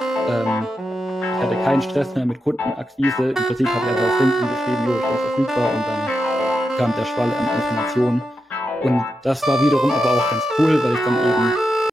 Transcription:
0.00 tenor saxophone C4
0.15 clean electric guitar F#3 C4 E4 A4
0.29 muted clean electric guitar stroke
0.46 clean electric guitar F#3 C4 E4 A4
0.60 tenor saxophone A3, muted clean electric guitar stroke
0.77 tenor saxophone F#3, muted clean electric guitar stroke
0.91 muted clean electric guitar stroke
1.09 muted clean electric guitar stroke
1.22 clean electric guitar F#3 C4 E4 A4
1.38 clean electric guitar F#3 C4 E4 B4
1.51 clean electric guitar F#3 C4 E4 A4
1.98 muted clean electric guitar stroke
2.12 muted clean electric guitar stroke
2.29 muted clean electric guitar stroke
2.59 clean electric guitar F#3 C4 E4 A4
2.72 muted clean electric guitar stroke
3.03 clean electric guitar F#3 C4 E4 A4
3.20 muted clean electric guitar stroke
3.34 tenor saxophone F#4, muted clean electric guitar stroke
3.50 muted clean electric guitar stroke
3.64 clean electric guitar F#3 C4 E4 A4, tenor saxophone F4
3.81 clean electric guitar F#3 C4 E4 B4, tenor saxophone F#4
3.94 clean electric guitar F#3 C4 E4 A4, tenor saxophone F#4
4.42 tenor saxophone D4, muted clean electric guitar stroke
4.55 muted clean electric guitar stroke
4.73 muted clean electric guitar stroke
4.86 tenor saxophone C4
5.03 clean electric guitar F#3 C4 E4 A4
5.16 muted clean electric guitar stroke
5.34 muted clean electric guitar stroke
5.48 tenor saxophone D4
5.64 clean electric guitar F#3 C4 E4 A4
5.77 muted clean electric guitar stroke
5.94 muted clean electric guitar stroke
6.07 clean electric guitar F#3 C4 E4 A4, tenor saxophone C4
6.25 clean electric guitar F#3 C4 E4 B4
6.38 clean electric guitar F#3 C4 E4 A4
6.69 tenor saxophone C4
6.86 tenor saxophone D4, muted clean electric guitar stroke
6.99 muted clean electric guitar stroke
7.16 muted clean electric guitar stroke
7.47 clean electric guitar F#3 C4 E4 A4
7.60 muted clean electric guitar stroke
7.77 clean electric guitar F#3 C4 E4 A4
7.90 muted clean electric guitar stroke
8.07 muted clean electric guitar stroke
8.21 muted clean electric guitar stroke
8.37 muted clean electric guitar stroke
8.50 clean electric guitar F#3 C4 E4 A4
8.67 clean electric guitar F#3 C4 E4 B4
8.81 clean electric guitar F#3 C4 E4 A4
9.28 muted clean electric guitar stroke
9.41 tenor saxophone D5, muted clean electric guitar stroke
9.59 muted clean electric guitar stroke
9.73 tenor saxophone C5
9.89 clean electric guitar F#3 C4 E4 A4, tenor saxophone D5
10.03 tenor saxophone D5, muted clean electric guitar stroke
10.19 clean electric guitar F#3 C4 E4 A4
10.33 muted clean electric guitar stroke
10.50 tenor saxophone A4, muted clean electric guitar stroke
10.63 muted clean electric guitar stroke
10.81 muted clean electric guitar stroke
10.93 clean electric guitar F#3 C4 E4 A4, tenor saxophone F#4
11.11 clean electric guitar F#3 C4 E4 B4
11.24 clean electric guitar F#3 C4 E4 A4
11.56 tenor saxophone A4
11.71 muted clean electric guitar stroke
11.85 muted clean electric guitar stroke

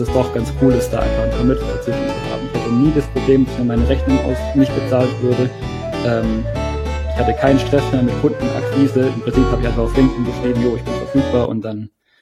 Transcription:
0.07 upright bass E2, steel-string acoustic guitar E3 B3 D4 G#4, shakuhachi G#4
0.38 upright bass C#2, steel-string acoustic guitar E3 B3 D4 G#4
0.58 shakuhachi B4
0.69 upright bass B1, steel-string acoustic guitar E3 B3 D4 G#4
0.90 shakuhachi C#5
1.00 upright bass A1, steel-string acoustic guitar C#3 E3 A3 C#4 G4
1.31 steel-string acoustic guitar C#3 E3 A3 C#4 G4, shakuhachi A4
1.60 steel-string acoustic guitar C#3 E3 A3 C#4 G4
1.66 shakuhachi B4
1.84 shakuhachi C#5
1.92 upright bass E1, steel-string acoustic guitar C#3 E3 A3 C#4 G4
2.09 steel-string acoustic guitar A4
2.23 steel-string acoustic guitar C#3 E3 A3 C#4 G4
2.54 steel-string acoustic guitar C#3 E3 A3 C#4 G4
2.84 upright bass A1, steel-string acoustic guitar C#3 E3 A3 C#4 G4
3.16 steel-string acoustic guitar C#3 E3 A3 C#4 G4
3.47 steel-string acoustic guitar C#3 E3 A3 C#4 G4, shakuhachi G4
3.67 shakuhachi A4
3.77 upright bass D2, steel-string acoustic guitar D3 A3 C4 F#4 A4, shakuhachi B4
3.96 shakuhachi C5
4.09 steel-string acoustic guitar D3 A3 C4 F#4 A4, shakuhachi D5
4.28 shakuhachi D#5
4.38 steel-string acoustic guitar D3 A3 C4 F#4 A4, shakuhachi E5
4.57 shakuhachi D5
4.68 upright bass A1, steel-string acoustic guitar C#3 E3 A3 C#4 G4, shakuhachi C#5
4.86 shakuhachi B4
4.99 steel-string acoustic guitar C#3 E3 A3 C#4 G4, shakuhachi A4
5.19 shakuhachi G#4
5.31 steel-string acoustic guitar C#3 E3 A3 C#4 G4, shakuhachi G4
5.62 upright bass E1, steel-string acoustic guitar E3 B3 D4 G4
5.82 shakuhachi E5
5.92 steel-string acoustic guitar E3 B3 D4 G4, shakuhachi D5
6.12 shakuhachi C5
6.23 upright bass A1, steel-string acoustic guitar C#3 E3 A3 C#4 G4, shakuhachi C#5
6.43 shakuhachi D5
6.54 upright bass D2, steel-string acoustic guitar D3 A3 C4 F#4 A4, shakuhachi E5
6.73 shakuhachi A4
6.85 steel-string acoustic guitar D3 A3 C4 F#4 A4, shakuhachi C5
7.06 shakuhachi E5
7.16 steel-string acoustic guitar D3 A3 C4 F#4 A4, shakuhachi F#5
7.37 shakuhachi D#5
7.46 upright bass A1, steel-string acoustic guitar D3 A3 C4 F#4 A4, shakuhachi D5
7.66 shakuhachi F#4
7.77 steel-string acoustic guitar D3 A3 C4 F#4 A4, shakuhachi A4
7.98 shakuhachi C5
8.08 steel-string acoustic guitar D3 A3 C4 F#4 A4, shakuhachi B4
8.30 shakuhachi C5
8.39 upright bass A1, steel-string acoustic guitar C#3 E3 A3 C#4 G4, shakuhachi C#5
8.60 shakuhachi B4
8.71 steel-string acoustic guitar C#3 E3 A3 C#4 G4, shakuhachi A4
8.90 shakuhachi G#4
9.02 steel-string acoustic guitar C#3 E3 A3 C#4 G4, shakuhachi G4
9.19 shakuhachi A4
9.32 upright bass F#1, steel-string acoustic guitar C#3 E3 A#3 C#4 F#4, shakuhachi A#4
9.52 shakuhachi G4
9.63 steel-string acoustic guitar C#3 E3 A#3 C#4 F#4, shakuhachi F#4
9.82 shakuhachi F4
9.94 steel-string acoustic guitar C#3 E3 A#3 C#4 F#4, shakuhachi E4
10.12 shakuhachi F4
10.24 upright bass B1, steel-string acoustic guitar B2 F#3 A3 D4 F#4, shakuhachi F#4
10.42 shakuhachi B4
10.55 steel-string acoustic guitar B2 F#3 A3 D4 F#4
10.86 steel-string acoustic guitar B2 F#3 A3 D4 F#4, shakuhachi D5
11.05 shakuhachi C#5
11.16 upright bass E2, steel-string acoustic guitar E3 B3 D4 G#4
11.35 shakuhachi B4

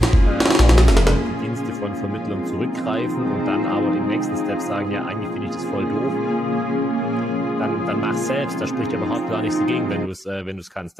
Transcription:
Already playing: ambient pad A#3 C#4 F4 G#4
0.03 snare, ride
0.13 kick
0.40 snare, ride
0.46 snare, ride
0.51 snare, ride
0.55 snare, ride
0.59 detuned saw bass A#1, snare, ride
0.69 snare, ride
0.78 snare, ride
0.88 detuned saw bass F1, snare, ride
0.97 snare, ride
1.07 snare, ride
1.16 ambient pad C4 D#4 F4 G#4
4.16 ambient pad A#3 C#4 F4
7.15 ambient pad C4 D#4

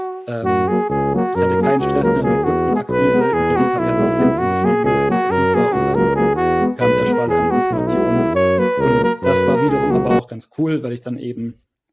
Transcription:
Already playing: cornet F#4
0.43 tuba F#2, cornet F#4
0.68 euphonium F#3, french horn A#3, cornet G#4
0.89 tuba C#2, cornet G#4
1.14 euphonium F#3, french horn A#3, cornet F#4
1.35 tuba F#2, cornet A#4
1.59 euphonium F#3, french horn A#3, cornet G#4
1.80 tuba C#2, cornet F#4
2.03 euphonium F#3, french horn A#3, cornet A#4
2.23 euphonium F#3, french horn A#3, cornet G#4
2.44 tuba E2, cornet F#4
2.68 euphonium G#3, french horn B3
2.75 cornet G#4
2.88 tuba B1, cornet B4
3.13 euphonium G#3, french horn B3
3.21 cornet A#4
3.32 tuba E2, cornet G#4
3.56 euphonium G#3, french horn B3, cornet F#4
3.77 tuba B1, cornet E4
3.99 euphonium G#3, french horn B3
4.19 euphonium G#3, french horn B3
4.39 tuba F#2, cornet F#4
4.63 euphonium F#3, french horn A#3, cornet G#4
4.84 tuba C#2, cornet G#4
5.09 euphonium F#3, french horn A#3, cornet F#4
5.29 tuba F#2, cornet A#4
5.54 euphonium F#3, french horn A#3, cornet G#4
5.73 tuba C#2, cornet F#4
5.95 euphonium F#3, french horn A#3, cornet A#4
6.16 euphonium F#3, french horn A#3, cornet G#4
6.36 tuba E2, cornet F#4
6.60 euphonium G#3, french horn B3
6.81 tuba B1, cornet B4
7.05 euphonium G#3, french horn B3
7.13 cornet A#4
7.26 tuba E2, cornet G#4
7.50 euphonium G#3, french horn B3, cornet F#4
7.70 tuba B1, cornet E4
7.78 cornet D#4
7.87 cornet E4
7.92 euphonium G#3, french horn B3
8.14 euphonium G#3, french horn B3
8.33 tuba F#2, cornet C#5
8.58 euphonium F#3, french horn A#3, cornet B4
8.78 tuba C#2, cornet A#4
9.01 euphonium F#3, french horn A#3, cornet A#4
9.22 tuba F#2, cornet B4
9.46 euphonium F#3, french horn A#3
9.55 cornet A#4
9.66 tuba C#2, cornet G#4
9.90 euphonium F#3, french horn A#3, cornet F#4
10.08 euphonium F#3, french horn A#3, cornet F#4

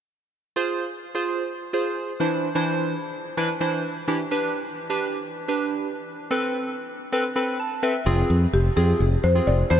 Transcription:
0.56 synth keys F4 G#4 C5
1.15 synth keys F4 G#4 C5
1.73 synth keys F4 G#4 C5
2.20 synth keys E3 D4 E4 C5
2.55 synth keys E3 D4 E4 C5
3.37 synth keys E3 D4 E4 B4
3.60 synth keys E3 D4 E4 C5
4.08 synth keys E3 D4 E4 G4
4.31 synth keys D4 G4 B4
4.90 synth keys D4 G4 B4
5.48 synth keys D4 G4 B4
6.31 synth keys C4 A4 B4
7.12 synth keys C4 A4 B4
7.36 synth keys C4 A4 B4 B5
7.60 synth keys A5
7.83 synth keys C4 A4 B4 E5
8.06 fingered electric bass F1, synth keys C4 F4 G#4
8.30 fingered electric bass F2
8.53 fingered electric bass F1, marimba G4
8.76 fingered electric bass F2, synth keys C4 F4 G#4, marimba G#4
9.00 fingered electric bass F1
9.24 fingered electric bass F2, marimba C5
9.35 synth keys C4 F4 G#4
9.47 fingered electric bass F1, marimba D5
9.70 fingered electric bass E2, synth keys D4 E4 C5, marimba C5

